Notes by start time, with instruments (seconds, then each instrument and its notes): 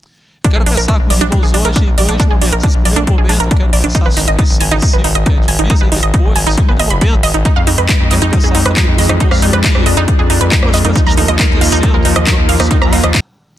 0.44 synth arpeggio sound D4, kick, closed hi-hat
0.55 analog synth bass A#1, synth arpeggio sound G#4
0.66 analog synth bass A#1, synth arpeggio sound D4, open hi-hat
0.77 analog synth bass A#1, synth arpeggio sound A#4, closed hi-hat
0.88 synth arpeggio sound D4, kick, closed hi-hat
0.99 analog synth bass A#1
1.10 analog synth bass A#1, synth arpeggio sound D5, open hi-hat
1.21 analog synth bass A#1, synth arpeggio sound D4, closed hi-hat
1.32 kick, closed hi-hat
1.43 analog synth bass A#1, synth arpeggio sound G#4
1.54 analog synth bass A#1, synth arpeggio sound D4, open hi-hat
1.65 analog synth bass A#1, synth arpeggio sound A#4, closed hi-hat
1.76 synth arpeggio sound D4, kick, closed hi-hat
1.87 analog synth bass A#1
1.98 analog synth bass A#1, synth arpeggio sound D5, open hi-hat
2.09 analog synth bass A#1, synth arpeggio sound D4, closed hi-hat
2.20 synth arpeggio sound D4, kick, closed hi-hat
2.31 analog synth bass A#1, synth arpeggio sound G#4
2.42 analog synth bass A#1, synth arpeggio sound D4, open hi-hat
2.52 analog synth bass A#1, synth arpeggio sound A#4, closed hi-hat
2.63 synth arpeggio sound D4, kick, closed hi-hat
2.74 analog synth bass A#1
2.85 analog synth bass A#1, synth arpeggio sound D5, open hi-hat
2.96 analog synth bass A#1, synth arpeggio sound D4, closed hi-hat
3.07 kick, closed hi-hat
3.18 analog synth bass A#1, synth arpeggio sound G#4
3.29 analog synth bass A#1, synth arpeggio sound D4, open hi-hat
3.40 analog synth bass A#1, synth arpeggio sound A#4, closed hi-hat
3.51 synth arpeggio sound D4, kick, closed hi-hat
3.62 analog synth bass A#1
3.73 analog synth bass A#1, synth arpeggio sound D5, open hi-hat
3.84 analog synth bass A#1, synth arpeggio sound D4, closed hi-hat
3.95 synth arpeggio sound D#4, kick, closed hi-hat
4.06 analog synth bass G#1, synth arpeggio sound B4
4.17 analog synth bass G#1, synth arpeggio sound D#4, open hi-hat
4.28 analog synth bass G#1, synth arpeggio sound D#5, closed hi-hat
4.39 synth arpeggio sound D#4, kick, closed hi-hat
4.50 analog synth bass G#1
4.60 analog synth bass G#1, synth arpeggio sound G#5, open hi-hat
4.71 analog synth bass G#1, synth arpeggio sound D#4, closed hi-hat
4.82 kick, closed hi-hat
4.93 analog synth bass G#1, synth arpeggio sound B4
5.04 analog synth bass G#1, synth arpeggio sound D#4, open hi-hat
5.15 analog synth bass G#1, synth arpeggio sound D#5, closed hi-hat
5.26 synth arpeggio sound D#4, kick, closed hi-hat
5.37 analog synth bass G#1
5.48 analog synth bass G#1, synth arpeggio sound G#5, open hi-hat
5.59 analog synth bass G#1, synth arpeggio sound D#4, closed hi-hat
5.70 synth arpeggio sound D#4, kick, closed hi-hat
5.81 analog synth bass G#1, synth arpeggio sound B4
5.92 analog synth bass G#1, synth arpeggio sound D#4, open hi-hat
6.03 analog synth bass G#1, synth arpeggio sound D#5, closed hi-hat
6.14 synth arpeggio sound D#4, kick, closed hi-hat
6.25 analog synth bass G#1
6.36 analog synth bass G#1, synth arpeggio sound G#5, open hi-hat
6.47 analog synth bass G#1, synth arpeggio sound D#4, closed hi-hat
6.58 kick, closed hi-hat
6.68 analog synth bass G#1, synth arpeggio sound B4
6.79 analog synth bass G#1, synth arpeggio sound D#5, open hi-hat
6.90 analog synth bass F#1, synth arpeggio sound B5, closed hi-hat
7.01 synth arpeggio sound B5, kick, closed hi-hat
7.12 analog synth bass G#1
7.23 analog synth bass G#1, synth arpeggio sound D#5, open hi-hat
7.34 analog synth bass G#1, synth arpeggio sound D#4, closed hi-hat
7.45 analog synth pad F3 G#3 D#4, synth arpeggio sound D#4, kick, closed hi-hat
7.56 analog synth bass F2, synth arpeggio sound F5
7.67 analog synth bass F2, synth arpeggio sound D#4, open hi-hat
7.78 analog synth bass F2, synth arpeggio sound B4, closed hi-hat
7.89 synth arpeggio sound D#4, kick, clap, closed hi-hat
8.00 analog synth bass F2
8.11 analog synth bass F2, synth arpeggio sound D#5, open hi-hat
8.22 analog synth bass F2, synth arpeggio sound D#4, closed hi-hat
8.33 kick, closed hi-hat
8.44 analog synth bass F2, synth arpeggio sound G#4
8.55 analog synth bass F2, synth arpeggio sound D#4, open hi-hat
8.66 analog synth bass F2, synth arpeggio sound B4, cross-stick, closed hi-hat
8.77 synth arpeggio sound D#4, kick, clap, closed hi-hat
8.88 analog synth bass F2
8.98 analog synth bass F2, synth arpeggio sound D#5, open hi-hat
9.09 analog synth bass F2, synth arpeggio sound D#4, cross-stick, closed hi-hat
9.20 analog synth pad D4, synth arpeggio sound D#4, kick, closed hi-hat
9.31 analog synth bass F2, synth arpeggio sound F5, cross-stick
9.42 analog synth bass F2, synth arpeggio sound D#4, open hi-hat
9.53 analog synth bass F2, synth arpeggio sound B4, cross-stick, closed hi-hat
9.64 synth arpeggio sound D#4, kick, clap, closed hi-hat
9.75 analog synth bass F2, cross-stick
9.86 analog synth bass F2, synth arpeggio sound D#5, open hi-hat
9.97 analog synth bass F2, synth arpeggio sound D#4, closed hi-hat
10.08 kick, closed hi-hat
10.19 analog synth bass F2, synth arpeggio sound G#4
10.30 analog synth bass F2, synth arpeggio sound D#4, open hi-hat
10.41 analog synth bass F2, synth arpeggio sound B4, closed hi-hat
10.52 synth arpeggio sound D#4, kick, clap, closed hi-hat
10.63 analog synth bass F2, cross-stick
10.74 analog synth bass F2, synth arpeggio sound D#5, open hi-hat
10.85 analog synth bass F2, synth arpeggio sound D#4, closed hi-hat
10.95 analog synth pad A#3 D#4, synth arpeggio sound D#4, kick, closed hi-hat
11.06 analog synth bass D#2, synth arpeggio sound A#5
11.17 analog synth bass D#2, synth arpeggio sound D#4, open hi-hat
11.28 analog synth bass D#2, synth arpeggio sound D#5, closed hi-hat
11.39 synth arpeggio sound D#4, kick, clap, closed hi-hat
11.50 analog synth bass D#2
11.61 analog synth bass D#2, synth arpeggio sound F5, open hi-hat
11.72 analog synth bass D#2, synth arpeggio sound D#4, closed hi-hat
11.83 kick, closed hi-hat
11.94 analog synth bass D#2, synth arpeggio sound A#4
12.05 analog synth bass D#2, synth arpeggio sound D#4, open hi-hat
12.16 analog synth bass D#2, synth arpeggio sound D#5, cross-stick, closed hi-hat
12.27 synth arpeggio sound D#4, kick, clap, closed hi-hat
12.38 analog synth bass D#2
12.49 analog synth bass D#2, synth arpeggio sound F5, open hi-hat
12.60 analog synth bass D#2, synth arpeggio sound D#4, cross-stick, closed hi-hat
12.71 synth arpeggio sound D#4, analog synth pad F4, kick, closed hi-hat
12.82 analog synth bass D#2, synth arpeggio sound A#5, cross-stick
12.93 analog synth bass D#2, synth arpeggio sound D#4, open hi-hat
13.03 analog synth bass D#2, synth arpeggio sound D#5, cross-stick, closed hi-hat
13.14 synth arpeggio sound D#4, kick, clap, closed hi-hat